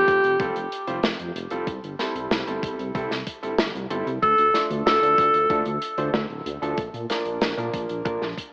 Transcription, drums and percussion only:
0.08 kick, closed hi-hat
0.24 closed hi-hat
0.40 kick, closed hi-hat
0.56 closed hi-hat
0.72 closed hi-hat
0.87 closed hi-hat
1.03 snare, closed hi-hat
1.19 closed hi-hat
1.36 closed hi-hat
1.51 closed hi-hat
1.67 kick, closed hi-hat
1.84 closed hi-hat
1.99 snare, closed hi-hat
2.16 closed hi-hat
2.31 snare, closed hi-hat
2.47 closed hi-hat
2.63 kick, closed hi-hat
2.79 closed hi-hat
2.95 kick, closed hi-hat
3.11 snare, closed hi-hat
3.27 kick, closed hi-hat
3.43 closed hi-hat
3.59 snare, closed hi-hat
3.76 closed hi-hat
3.90 closed hi-hat
4.07 closed hi-hat
4.23 kick, closed hi-hat
4.38 closed hi-hat
4.54 snare, closed hi-hat
4.70 closed hi-hat
4.87 snare, closed hi-hat
5.03 closed hi-hat
5.18 kick, closed hi-hat
5.34 closed hi-hat
5.50 kick, closed hi-hat
5.66 closed hi-hat
5.82 closed hi-hat
5.98 closed hi-hat
6.14 snare, closed hi-hat
6.30 closed hi-hat
6.46 closed hi-hat
6.63 closed hi-hat
6.78 kick, closed hi-hat
6.94 closed hi-hat
7.10 snare, closed hi-hat
7.25 closed hi-hat
7.41 snare, closed hi-hat
7.58 closed hi-hat
7.74 kick, closed hi-hat
7.89 closed hi-hat
8.06 kick, closed hi-hat
8.22 snare, closed hi-hat
8.37 kick, closed hi-hat

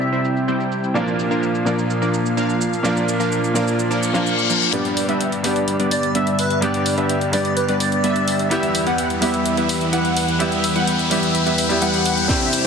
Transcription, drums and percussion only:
0.01 shaker
0.13 shaker
0.25 shaker
0.37 shaker
0.48 shaker
0.60 shaker
0.72 shaker
0.84 shaker
0.96 shaker
1.08 shaker
1.19 shaker
1.31 shaker
1.43 shaker
1.55 shaker
1.67 shaker
1.79 shaker
1.90 shaker
2.02 shaker
2.14 shaker
2.26 shaker
2.38 shaker
2.50 shaker
2.61 shaker
2.73 shaker
2.85 shaker
2.97 shaker
3.09 shaker
3.21 shaker
3.32 shaker
3.44 shaker
3.56 shaker
3.68 shaker
3.79 shaker
3.91 shaker
4.03 shaker
4.15 shaker
4.27 shaker
4.38 shaker
4.50 shaker
4.62 shaker
4.73 closed hi-hat
4.85 closed hi-hat
4.97 open hi-hat
5.09 closed hi-hat
5.21 closed hi-hat
5.32 closed hi-hat
5.44 open hi-hat
5.56 closed hi-hat
5.68 closed hi-hat
5.80 closed hi-hat
5.91 open hi-hat
6.03 closed hi-hat
6.15 closed hi-hat
6.27 closed hi-hat
6.39 open hi-hat
6.50 closed hi-hat
6.62 closed hi-hat
6.74 closed hi-hat
6.86 open hi-hat
6.98 closed hi-hat
7.09 closed hi-hat
7.21 closed hi-hat
7.33 open hi-hat
7.45 closed hi-hat
7.57 closed hi-hat
7.69 closed hi-hat
7.80 open hi-hat
7.92 closed hi-hat
8.04 closed hi-hat
8.16 closed hi-hat
8.28 open hi-hat
8.39 closed hi-hat
8.51 closed hi-hat
8.63 closed hi-hat
8.75 open hi-hat
8.87 closed hi-hat
8.98 closed hi-hat
9.10 closed hi-hat
9.22 open hi-hat
9.34 closed hi-hat
9.46 closed hi-hat
9.57 closed hi-hat
9.69 open hi-hat
9.81 closed hi-hat
9.93 closed hi-hat
10.05 closed hi-hat
10.17 open hi-hat
10.28 closed hi-hat
10.40 closed hi-hat
10.52 closed hi-hat
10.64 open hi-hat
10.76 closed hi-hat
10.87 closed hi-hat
10.99 closed hi-hat
11.11 open hi-hat
11.23 closed hi-hat
11.35 closed hi-hat
11.47 closed hi-hat
11.58 open hi-hat
11.70 closed hi-hat
11.82 closed hi-hat
11.94 closed hi-hat
12.06 open hi-hat
12.17 closed hi-hat
12.29 kick, snare, closed hi-hat, shaker
12.41 closed hi-hat, shaker
12.53 open hi-hat, shaker

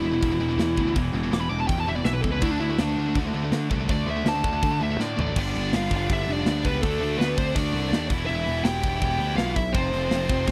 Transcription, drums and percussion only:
0.22 kick, open hi-hat
0.59 snare, open hi-hat
0.77 kick
0.95 kick, open hi-hat
1.33 snare, open hi-hat
1.69 kick, open hi-hat
2.05 snare, open hi-hat
2.24 kick
2.41 kick, open hi-hat
2.78 snare, open hi-hat
3.15 kick, open hi-hat
3.52 snare, open hi-hat
3.71 kick
3.88 kick, open hi-hat
4.26 snare, open hi-hat
4.44 kick
4.63 kick, open hi-hat
5.00 snare
5.19 floor tom
5.36 kick, crash
5.56 open hi-hat
5.73 snare, open hi-hat
5.91 kick, open hi-hat
6.09 kick, open hi-hat
6.29 open hi-hat
6.46 snare, open hi-hat
6.65 kick, open hi-hat
6.83 kick, open hi-hat
7.03 open hi-hat
7.21 snare, open hi-hat
7.38 kick, open hi-hat
7.56 kick, open hi-hat
7.75 open hi-hat
7.93 snare, open hi-hat
8.10 kick, open hi-hat
8.28 open hi-hat
8.47 open hi-hat
8.65 snare, open hi-hat
8.84 kick, open hi-hat
9.02 kick, open hi-hat
9.21 open hi-hat
9.38 snare, open hi-hat
9.56 kick, open hi-hat
9.75 kick, open hi-hat
9.93 open hi-hat
10.11 snare, open hi-hat
10.29 kick, open hi-hat
10.48 kick, snare

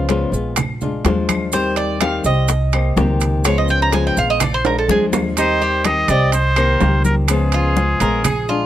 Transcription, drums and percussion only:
0.09 high bongo, high conga, high timbale, maracas
0.34 high conga, maracas
0.56 high bongo, high conga, low conga, high timbale, claves, maracas
0.81 high bongo, high conga, low conga, maracas
1.05 high bongo, low bongo, high conga, high timbale, low timbale, maracas
1.29 high bongo, high conga, high timbale, claves, maracas
1.52 high bongo, high conga, maracas
1.76 high conga, high timbale, maracas
2.00 high bongo, high conga, high timbale, claves, maracas
2.24 high conga, maracas
2.48 high bongo, high conga, high timbale, maracas
2.72 high conga, high timbale, claves, maracas
2.97 high bongo, low bongo, high conga, low timbale, maracas
3.20 high timbale, maracas
3.44 high bongo, high conga, high timbale, claves, maracas
3.68 high bongo, high conga, maracas
3.92 high bongo, high conga, high timbale, maracas
4.17 high conga, maracas
4.40 high bongo, high conga, low conga, high timbale, claves, maracas
4.65 high bongo, high conga, high timbale, maracas
4.89 high bongo, high conga, maracas
5.13 low bongo, high conga, low timbale, claves, maracas
5.37 high conga, high timbale, maracas
5.61 high conga, maracas
5.85 high conga, high timbale, low timbale, claves, maracas
6.08 high timbale, maracas
6.32 high conga, high timbale, maracas
6.56 high conga, high timbale, claves, maracas
6.80 high conga, low timbale, maracas
7.05 high conga, maracas
7.28 high conga, high timbale, claves, maracas
7.52 high conga, high timbale, maracas
7.76 high conga, low timbale, maracas
8.00 high conga, high timbale, maracas
8.24 high conga, low conga, high timbale, claves, maracas
8.48 high conga, maracas

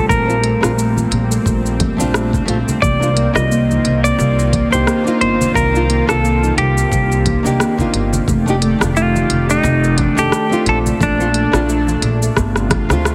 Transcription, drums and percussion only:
0.10 kick, high conga, shaker
0.30 shaker
0.44 closed hi-hat
0.63 cross-stick, shaker
0.79 shaker
0.97 high conga, shaker
1.12 closed hi-hat
1.32 shaker
1.46 kick, shaker
1.66 shaker
1.80 kick, closed hi-hat, high conga
2.00 low conga, shaker
2.14 cross-stick, shaker
2.33 kick, low conga, shaker
2.48 closed hi-hat
2.68 low conga, shaker
2.82 kick, high conga, shaker
3.03 shaker
3.17 closed hi-hat
3.36 cross-stick, shaker
3.52 shaker
3.70 high conga, shaker
3.85 closed hi-hat
4.05 shaker
4.20 shaker
4.39 shaker
4.53 kick, closed hi-hat, high conga
4.73 shaker
4.87 cross-stick, shaker
5.07 shaker
5.21 closed hi-hat
5.41 low conga, shaker
5.54 kick, high conga, shaker
5.75 shaker
5.90 closed hi-hat
6.09 cross-stick, shaker
6.25 shaker
6.43 high conga, shaker
6.58 closed hi-hat
6.78 shaker
6.92 kick, shaker
7.12 shaker
7.26 kick, closed hi-hat, high conga
7.44 low conga, shaker
7.60 cross-stick, shaker
7.78 kick, low conga, shaker
7.94 closed hi-hat
8.13 low conga, shaker
8.28 kick, high conga, shaker
8.48 shaker
8.62 closed hi-hat
8.81 cross-stick, shaker
8.97 shaker
9.15 high conga, shaker
9.30 closed hi-hat
9.50 shaker
9.65 shaker
9.84 shaker
9.98 kick, closed hi-hat, high conga
10.18 shaker
10.32 cross-stick, shaker
10.52 shaker
10.66 closed hi-hat
10.86 low conga, shaker
11.01 kick, high conga, shaker
11.20 shaker
11.34 closed hi-hat
11.53 cross-stick, shaker
11.69 shaker
11.87 high conga, shaker
12.02 closed hi-hat
12.23 shaker
12.37 kick, cross-stick, shaker
12.56 cross-stick, shaker
12.70 kick, cross-stick, closed hi-hat, high conga
12.90 cross-stick, low conga, shaker
13.05 cross-stick, shaker

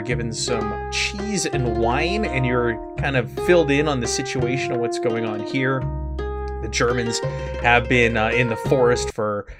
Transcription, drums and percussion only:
0.11 darbuka dum
1.02 darbuka ka
1.18 darbuka tek
1.54 darbuka dum
1.90 darbuka tek
2.81 darbuka ka
2.98 darbuka dum
3.88 darbuka ka
4.04 darbuka tek
4.39 darbuka dum
4.74 darbuka tek
5.12 darbuka ka
5.64 darbuka ka
5.81 darbuka dum
6.71 darbuka ka
6.88 darbuka tek
7.24 darbuka dum
7.42 darbuka ka
7.59 darbuka tek
7.77 darbuka ka
7.94 darbuka tek
8.13 darbuka ka
8.31 darbuka tek
8.48 darbuka ka
8.65 riq, darbuka dum

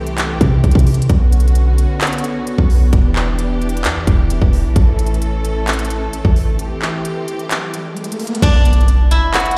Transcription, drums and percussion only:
0.07 closed hi-hat
0.18 clap, closed hi-hat
0.41 kick, closed hi-hat
0.64 kick, closed hi-hat
0.71 kick, closed hi-hat
0.79 closed hi-hat
0.87 closed hi-hat, open hi-hat
0.94 closed hi-hat
1.02 closed hi-hat
1.09 kick, closed hi-hat
1.32 closed hi-hat
1.40 closed hi-hat
1.48 closed hi-hat
1.55 closed hi-hat
1.78 closed hi-hat
2.01 clap, closed hi-hat
2.07 closed hi-hat
2.13 closed hi-hat
2.18 closed hi-hat
2.24 closed hi-hat
2.47 closed hi-hat
2.58 kick
2.70 open hi-hat
2.93 kick, closed hi-hat
3.16 clap
3.39 closed hi-hat
3.62 closed hi-hat
3.69 closed hi-hat
3.77 closed hi-hat
3.84 clap, closed hi-hat
4.07 kick, closed hi-hat
4.30 closed hi-hat
4.42 kick
4.53 open hi-hat
4.76 kick, closed hi-hat
4.99 closed hi-hat
5.07 closed hi-hat
5.14 closed hi-hat
5.22 closed hi-hat
5.45 closed hi-hat
5.68 clap, closed hi-hat
5.73 closed hi-hat
5.79 closed hi-hat
5.85 closed hi-hat
5.90 closed hi-hat
6.13 closed hi-hat
6.25 kick
6.36 open hi-hat
6.59 closed hi-hat
6.82 clap
7.05 closed hi-hat
7.28 closed hi-hat
7.39 closed hi-hat
7.51 clap, closed hi-hat
7.74 closed hi-hat
7.97 closed hi-hat
8.04 closed hi-hat
8.12 closed hi-hat
8.20 closed hi-hat, open hi-hat
8.27 closed hi-hat
8.35 closed hi-hat
8.42 kick, closed hi-hat, crash
8.65 closed hi-hat
8.73 closed hi-hat
8.81 closed hi-hat
8.88 closed hi-hat
9.11 closed hi-hat
9.34 clap, closed hi-hat
9.40 closed hi-hat
9.45 closed hi-hat
9.51 closed hi-hat

